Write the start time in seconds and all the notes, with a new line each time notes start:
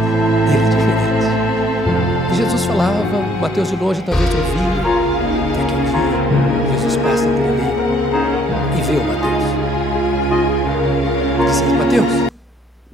Already playing: A1 A2 C4 E4 A4 C5 E5 A5
0.75 E4 A4
1.85 F1 F2 F4 A4 F5
2.97 G#1 G#2 F#4 G#4 F#5 G#5
4.11 C#2 C#3 A#3 F4 A#4 F5, concert bass drum, crash
4.30 F4
4.48 G#4
4.67 F4
4.84 F4 G#4 A#4 C#5 A#5
5.02 F4
5.21 A#3 D#4
5.39 G#4
5.57 C#4 A#4
5.76 G#4
5.93 C4 F4 C#5 A#5
6.13 A#4
6.31 C#2 C#3 A#3 G#4 A#4 G#5
6.50 D#4
6.68 G#4
6.86 D#4
7.03 G#4 A#4 C5 A#5
7.22 D#4
7.39 A#3 A#4 F#5
7.59 G#4
7.77 C4 A#4
7.96 G#4
8.12 C#4 D#4 G#4 C5 A#5
8.33 A#4
8.48 C#2 C#3 G#3 D#4 F4 G#4 F5
8.69 D#4
8.88 F4
9.05 D#4
9.21 F4 G#4 D#5 G#5
9.41 D#4
9.59 G#3 F4 G#5
9.76 F4
9.95 G#4
10.12 F4
10.29 D#4 F4 D#5 G#5
10.49 G#4
10.66 C#2 A#3 C#4 A#4 F5
10.86 C#4
11.03 F4 A#4
11.21 C#4
11.38 F4 A#4 C#5 A#5
11.56 C#4
11.74 A#3 A#5
11.92 F4
12.09 A#4